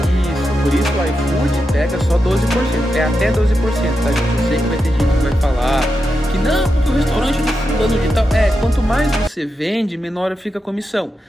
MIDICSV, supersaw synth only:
0, 0, Header, 1, 2, 480
1, 0, Start_track
1, 0, Tempo, 413793
1, 38, Time_signature, 4, 2, 24, 8
1, 10758, End_track
2, 0, Start_track
2, 0, Title_t, "Supersaw synth"
2, 0, Program_c, 0, 81
2, 37, Note_on_c, 0, 77, 103
2, 38, Note_on_c, 0, 61, 90
2, 38, Note_on_c, 0, 68, 84
2, 38, Note_on_c, 0, 72, 84
2, 377, Note_off_c, 0, 61, 0
2, 377, Note_off_c, 0, 68, 0
2, 377, Note_off_c, 0, 72, 0
2, 377, Note_off_c, 0, 77, 0
2, 408, Note_on_c, 0, 61, 89
2, 408, Note_on_c, 0, 68, 80
2, 408, Note_on_c, 0, 75, 82
2, 408, Note_on_c, 0, 80, 98
2, 409, Note_on_c, 0, 72, 85
2, 731, Note_off_c, 0, 61, 0
2, 731, Note_off_c, 0, 68, 0
2, 731, Note_off_c, 0, 72, 0
2, 731, Note_off_c, 0, 75, 0
2, 731, Note_off_c, 0, 80, 0
2, 756, Note_on_c, 0, 61, 87
2, 756, Note_on_c, 0, 75, 77
2, 757, Note_on_c, 0, 68, 79
2, 757, Note_on_c, 0, 72, 77
2, 757, Note_on_c, 0, 77, 93
2, 971, Note_off_c, 0, 61, 0
2, 971, Note_off_c, 0, 68, 0
2, 971, Note_off_c, 0, 72, 0
2, 971, Note_off_c, 0, 75, 0
2, 971, Note_off_c, 0, 77, 0
2, 996, Note_on_c, 0, 68, 87
2, 996, Note_on_c, 0, 72, 92
2, 996, Note_on_c, 0, 75, 85
2, 997, Note_on_c, 0, 61, 96
2, 997, Note_on_c, 0, 80, 106
2, 1162, Note_off_c, 0, 61, 0
2, 1162, Note_off_c, 0, 68, 0
2, 1162, Note_off_c, 0, 72, 0
2, 1162, Note_off_c, 0, 75, 0
2, 1162, Note_off_c, 0, 80, 0
2, 1367, Note_on_c, 0, 72, 92
2, 1367, Note_on_c, 0, 75, 90
2, 1368, Note_on_c, 0, 61, 100
2, 1368, Note_on_c, 0, 68, 89
2, 1368, Note_on_c, 0, 77, 109
2, 1577, Note_off_c, 0, 61, 0
2, 1577, Note_off_c, 0, 68, 0
2, 1577, Note_off_c, 0, 72, 0
2, 1577, Note_off_c, 0, 75, 0
2, 1577, Note_off_c, 0, 77, 0
2, 1607, Note_on_c, 0, 61, 92
2, 1607, Note_on_c, 0, 68, 82
2, 1607, Note_on_c, 0, 72, 83
2, 1607, Note_on_c, 0, 75, 81
2, 1607, Note_on_c, 0, 82, 98
2, 1859, Note_off_c, 0, 61, 0
2, 1859, Note_off_c, 0, 68, 0
2, 1859, Note_off_c, 0, 72, 0
2, 1859, Note_off_c, 0, 75, 0
2, 1859, Note_off_c, 0, 82, 0
2, 1957, Note_on_c, 0, 58, 93
2, 1957, Note_on_c, 0, 70, 83
2, 1957, Note_on_c, 0, 72, 86
2, 1957, Note_on_c, 0, 73, 83
2, 1957, Note_on_c, 0, 80, 101
2, 2297, Note_off_c, 0, 58, 0
2, 2297, Note_off_c, 0, 70, 0
2, 2297, Note_off_c, 0, 72, 0
2, 2297, Note_off_c, 0, 73, 0
2, 2297, Note_off_c, 0, 80, 0
2, 2328, Note_on_c, 0, 58, 90
2, 2328, Note_on_c, 0, 72, 82
2, 2328, Note_on_c, 0, 73, 83
2, 2329, Note_on_c, 0, 70, 85
2, 2329, Note_on_c, 0, 82, 97
2, 2651, Note_off_c, 0, 58, 0
2, 2651, Note_off_c, 0, 72, 0
2, 2652, Note_off_c, 0, 70, 0
2, 2652, Note_off_c, 0, 73, 0
2, 2652, Note_off_c, 0, 82, 0
2, 2677, Note_on_c, 0, 58, 86
2, 2677, Note_on_c, 0, 70, 76
2, 2677, Note_on_c, 0, 72, 79
2, 2677, Note_on_c, 0, 73, 78
2, 2677, Note_on_c, 0, 80, 94
2, 2891, Note_off_c, 0, 58, 0
2, 2891, Note_off_c, 0, 70, 0
2, 2891, Note_off_c, 0, 72, 0
2, 2891, Note_off_c, 0, 73, 0
2, 2891, Note_off_c, 0, 80, 0
2, 2917, Note_on_c, 0, 58, 96
2, 2917, Note_on_c, 0, 70, 88
2, 2917, Note_on_c, 0, 72, 89
2, 2917, Note_on_c, 0, 73, 91
2, 2917, Note_on_c, 0, 82, 108
2, 3083, Note_off_c, 0, 58, 0
2, 3083, Note_off_c, 0, 70, 0
2, 3083, Note_off_c, 0, 72, 0
2, 3083, Note_off_c, 0, 73, 0
2, 3083, Note_off_c, 0, 82, 0
2, 3157, Note_on_c, 0, 70, 83
2, 3158, Note_on_c, 0, 58, 95
2, 3158, Note_on_c, 0, 72, 84
2, 3158, Note_on_c, 0, 73, 86
2, 3158, Note_on_c, 0, 77, 99
2, 3497, Note_off_c, 0, 58, 0
2, 3497, Note_off_c, 0, 70, 0
2, 3497, Note_off_c, 0, 72, 0
2, 3497, Note_off_c, 0, 73, 0
2, 3497, Note_off_c, 0, 77, 0
2, 3528, Note_on_c, 0, 70, 83
2, 3528, Note_on_c, 0, 72, 87
2, 3528, Note_on_c, 0, 73, 87
2, 3528, Note_on_c, 0, 82, 100
2, 3529, Note_on_c, 0, 58, 95
2, 3611, Note_off_c, 0, 70, 0
2, 3611, Note_off_c, 0, 72, 0
2, 3611, Note_off_c, 0, 73, 0
2, 3612, Note_off_c, 0, 58, 0
2, 3612, Note_off_c, 0, 82, 0
2, 3638, Note_on_c, 0, 58, 89
2, 3638, Note_on_c, 0, 70, 80
2, 3638, Note_on_c, 0, 72, 81
2, 3638, Note_on_c, 0, 73, 79
2, 3638, Note_on_c, 0, 82, 96
2, 3852, Note_off_c, 0, 58, 0
2, 3852, Note_off_c, 0, 70, 0
2, 3852, Note_off_c, 0, 72, 0
2, 3852, Note_off_c, 0, 73, 0
2, 3852, Note_off_c, 0, 82, 0
2, 3877, Note_on_c, 0, 70, 85
2, 3877, Note_on_c, 0, 72, 82
2, 3877, Note_on_c, 0, 80, 99
2, 3878, Note_on_c, 0, 58, 92
2, 4217, Note_off_c, 0, 58, 0
2, 4217, Note_off_c, 0, 70, 0
2, 4217, Note_off_c, 0, 72, 0
2, 4217, Note_off_c, 0, 80, 0
2, 4249, Note_on_c, 0, 70, 80
2, 4249, Note_on_c, 0, 72, 81
2, 4249, Note_on_c, 0, 73, 81
2, 4249, Note_on_c, 0, 82, 100
2, 4250, Note_on_c, 0, 58, 88
2, 4572, Note_off_c, 0, 58, 0
2, 4572, Note_off_c, 0, 70, 0
2, 4572, Note_off_c, 0, 72, 0
2, 4572, Note_off_c, 0, 73, 0
2, 4572, Note_off_c, 0, 82, 0
2, 4598, Note_on_c, 0, 72, 78
2, 4598, Note_on_c, 0, 73, 77
2, 4599, Note_on_c, 0, 58, 83
2, 4599, Note_on_c, 0, 70, 76
2, 4599, Note_on_c, 0, 80, 94
2, 4812, Note_off_c, 0, 58, 0
2, 4812, Note_off_c, 0, 70, 0
2, 4812, Note_off_c, 0, 72, 0
2, 4812, Note_off_c, 0, 73, 0
2, 4812, Note_off_c, 0, 80, 0
2, 4838, Note_on_c, 0, 58, 94
2, 4838, Note_on_c, 0, 70, 88
2, 4838, Note_on_c, 0, 72, 89
2, 4838, Note_on_c, 0, 73, 88
2, 4838, Note_on_c, 0, 82, 106
2, 5003, Note_off_c, 0, 58, 0
2, 5003, Note_off_c, 0, 70, 0
2, 5003, Note_off_c, 0, 72, 0
2, 5003, Note_off_c, 0, 73, 0
2, 5003, Note_off_c, 0, 82, 0
2, 5078, Note_on_c, 0, 58, 92
2, 5078, Note_on_c, 0, 70, 85
2, 5078, Note_on_c, 0, 72, 83
2, 5078, Note_on_c, 0, 77, 101
2, 5079, Note_on_c, 0, 73, 84
2, 5417, Note_off_c, 0, 58, 0
2, 5417, Note_off_c, 0, 77, 0
2, 5418, Note_off_c, 0, 70, 0
2, 5418, Note_off_c, 0, 72, 0
2, 5418, Note_off_c, 0, 73, 0
2, 5448, Note_on_c, 0, 70, 87
2, 5448, Note_on_c, 0, 73, 88
2, 5449, Note_on_c, 0, 58, 97
2, 5449, Note_on_c, 0, 72, 85
2, 5449, Note_on_c, 0, 82, 101
2, 5531, Note_off_c, 0, 70, 0
2, 5531, Note_off_c, 0, 73, 0
2, 5532, Note_off_c, 0, 58, 0
2, 5532, Note_off_c, 0, 72, 0
2, 5532, Note_off_c, 0, 82, 0
2, 5558, Note_on_c, 0, 58, 89
2, 5772, Note_off_c, 0, 58, 0
2, 5798, Note_on_c, 0, 63, 91
2, 5798, Note_on_c, 0, 70, 85
2, 5798, Note_on_c, 0, 73, 85
2, 5798, Note_on_c, 0, 77, 84
2, 5798, Note_on_c, 0, 78, 100
2, 6137, Note_off_c, 0, 63, 0
2, 6137, Note_off_c, 0, 70, 0
2, 6137, Note_off_c, 0, 73, 0
2, 6137, Note_off_c, 0, 77, 0
2, 6137, Note_off_c, 0, 78, 0
2, 6168, Note_on_c, 0, 63, 86
2, 6168, Note_on_c, 0, 70, 83
2, 6168, Note_on_c, 0, 73, 80
2, 6168, Note_on_c, 0, 78, 103
2, 6169, Note_on_c, 0, 77, 79
2, 6491, Note_off_c, 0, 63, 0
2, 6491, Note_off_c, 0, 70, 0
2, 6491, Note_off_c, 0, 73, 0
2, 6491, Note_off_c, 0, 77, 0
2, 6491, Note_off_c, 0, 78, 0
2, 6517, Note_on_c, 0, 63, 83
2, 6517, Note_on_c, 0, 77, 78
2, 6518, Note_on_c, 0, 70, 80
2, 6518, Note_on_c, 0, 73, 78
2, 6518, Note_on_c, 0, 78, 93
2, 6731, Note_off_c, 0, 63, 0
2, 6731, Note_off_c, 0, 73, 0
2, 6731, Note_off_c, 0, 77, 0
2, 6732, Note_off_c, 0, 70, 0
2, 6732, Note_off_c, 0, 78, 0
2, 6757, Note_on_c, 0, 78, 107
2, 6758, Note_on_c, 0, 63, 99
2, 6758, Note_on_c, 0, 70, 87
2, 6758, Note_on_c, 0, 73, 85
2, 6758, Note_on_c, 0, 77, 89
2, 6923, Note_off_c, 0, 63, 0
2, 6923, Note_off_c, 0, 70, 0
2, 6923, Note_off_c, 0, 73, 0
2, 6923, Note_off_c, 0, 77, 0
2, 6923, Note_off_c, 0, 78, 0
2, 6997, Note_on_c, 0, 63, 90
2, 6997, Note_on_c, 0, 70, 82
2, 6997, Note_on_c, 0, 73, 87
2, 6997, Note_on_c, 0, 77, 84
2, 6997, Note_on_c, 0, 78, 98
2, 7337, Note_off_c, 0, 63, 0
2, 7337, Note_off_c, 0, 70, 0
2, 7337, Note_off_c, 0, 73, 0
2, 7337, Note_off_c, 0, 77, 0
2, 7337, Note_off_c, 0, 78, 0
2, 7368, Note_on_c, 0, 63, 94
2, 7368, Note_on_c, 0, 70, 87
2, 7368, Note_on_c, 0, 73, 86
2, 7368, Note_on_c, 0, 77, 88
2, 7368, Note_on_c, 0, 78, 101
2, 7451, Note_off_c, 0, 63, 0
2, 7451, Note_off_c, 0, 70, 0
2, 7451, Note_off_c, 0, 73, 0
2, 7451, Note_off_c, 0, 77, 0
2, 7451, Note_off_c, 0, 78, 0
2, 7476, Note_on_c, 0, 73, 76
2, 7477, Note_on_c, 0, 63, 87
2, 7477, Note_on_c, 0, 70, 81
2, 7477, Note_on_c, 0, 77, 81
2, 7477, Note_on_c, 0, 78, 97
2, 7691, Note_off_c, 0, 63, 0
2, 7691, Note_off_c, 0, 70, 0
2, 7691, Note_off_c, 0, 73, 0
2, 7691, Note_off_c, 0, 77, 0
2, 7691, Note_off_c, 0, 78, 0
2, 7717, Note_on_c, 0, 63, 89
2, 7717, Note_on_c, 0, 70, 84
2, 7717, Note_on_c, 0, 73, 83
2, 7717, Note_on_c, 0, 77, 83
2, 7717, Note_on_c, 0, 78, 100
2, 8057, Note_off_c, 0, 63, 0
2, 8057, Note_off_c, 0, 70, 0
2, 8057, Note_off_c, 0, 73, 0
2, 8057, Note_off_c, 0, 77, 0
2, 8057, Note_off_c, 0, 78, 0
2, 8089, Note_on_c, 0, 63, 91
2, 8089, Note_on_c, 0, 70, 84
2, 8089, Note_on_c, 0, 73, 81
2, 8089, Note_on_c, 0, 77, 82
2, 8089, Note_on_c, 0, 78, 97
2, 8412, Note_off_c, 0, 63, 0
2, 8412, Note_off_c, 0, 70, 0
2, 8412, Note_off_c, 0, 73, 0
2, 8412, Note_off_c, 0, 77, 0
2, 8412, Note_off_c, 0, 78, 0
2, 8438, Note_on_c, 0, 63, 82
2, 8438, Note_on_c, 0, 73, 76
2, 8438, Note_on_c, 0, 77, 79
2, 8438, Note_on_c, 0, 78, 92
2, 8439, Note_on_c, 0, 70, 78
2, 8652, Note_off_c, 0, 63, 0
2, 8652, Note_off_c, 0, 70, 0
2, 8652, Note_off_c, 0, 73, 0
2, 8652, Note_off_c, 0, 77, 0
2, 8652, Note_off_c, 0, 78, 0
2, 8677, Note_on_c, 0, 73, 85
2, 8678, Note_on_c, 0, 63, 96
2, 8678, Note_on_c, 0, 70, 88
2, 8678, Note_on_c, 0, 77, 87
2, 8678, Note_on_c, 0, 78, 106
2, 8843, Note_off_c, 0, 63, 0
2, 8843, Note_off_c, 0, 70, 0
2, 8843, Note_off_c, 0, 73, 0
2, 8843, Note_off_c, 0, 77, 0
2, 8843, Note_off_c, 0, 78, 0
2, 8918, Note_on_c, 0, 70, 85
2, 8918, Note_on_c, 0, 78, 101
2, 8919, Note_on_c, 0, 63, 93
2, 8919, Note_on_c, 0, 73, 86
2, 8919, Note_on_c, 0, 77, 83
2, 9258, Note_off_c, 0, 63, 0
2, 9258, Note_off_c, 0, 70, 0
2, 9258, Note_off_c, 0, 73, 0
2, 9258, Note_off_c, 0, 77, 0
2, 9258, Note_off_c, 0, 78, 0
2, 9289, Note_on_c, 0, 63, 93
2, 9289, Note_on_c, 0, 70, 86
2, 9289, Note_on_c, 0, 73, 83
2, 9289, Note_on_c, 0, 77, 85
2, 9289, Note_on_c, 0, 78, 105
2, 9372, Note_off_c, 0, 63, 0
2, 9372, Note_off_c, 0, 70, 0
2, 9372, Note_off_c, 0, 73, 0
2, 9372, Note_off_c, 0, 77, 0
2, 9372, Note_off_c, 0, 78, 0
2, 9398, Note_on_c, 0, 63, 88
2, 9398, Note_on_c, 0, 70, 81
2, 9398, Note_on_c, 0, 73, 78
2, 9398, Note_on_c, 0, 77, 79
2, 9398, Note_on_c, 0, 78, 93
2, 9612, Note_off_c, 0, 63, 0
2, 9612, Note_off_c, 0, 70, 0
2, 9612, Note_off_c, 0, 73, 0
2, 9612, Note_off_c, 0, 77, 0
2, 9612, Note_off_c, 0, 78, 0
2, 9638, Note_on_c, 0, 68, 89
2, 9638, Note_on_c, 0, 75, 86
2, 9638, Note_on_c, 0, 77, 104
2, 9977, Note_off_c, 0, 77, 0
2, 9978, Note_off_c, 0, 68, 0
2, 9978, Note_off_c, 0, 75, 0
2, 10008, Note_on_c, 0, 68, 91
2, 10009, Note_on_c, 0, 75, 81
2, 10009, Note_on_c, 0, 80, 100
2, 10332, Note_off_c, 0, 68, 0
2, 10332, Note_off_c, 0, 75, 0
2, 10332, Note_off_c, 0, 80, 0
2, 10358, Note_on_c, 0, 68, 85
2, 10358, Note_on_c, 0, 75, 79
2, 10359, Note_on_c, 0, 77, 93
2, 10572, Note_off_c, 0, 68, 0
2, 10572, Note_off_c, 0, 75, 0
2, 10572, Note_off_c, 0, 77, 0
2, 10597, Note_on_c, 0, 68, 100
2, 10598, Note_on_c, 0, 75, 91
2, 10598, Note_on_c, 0, 80, 106
2, 10758, Note_off_c, 0, 68, 0
2, 10758, Note_off_c, 0, 75, 0
2, 10758, Note_off_c, 0, 80, 0
2, 10758, End_track
0, 0, End_of_file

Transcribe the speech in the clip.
Isso, por isso o iFood pega só 12%. É até 12%, tá, gente? Eu sei que vai ter gente que vai falar que não, porque o restaurante do fulano de tal. É, quanto mais você vende, menor fica a comissão.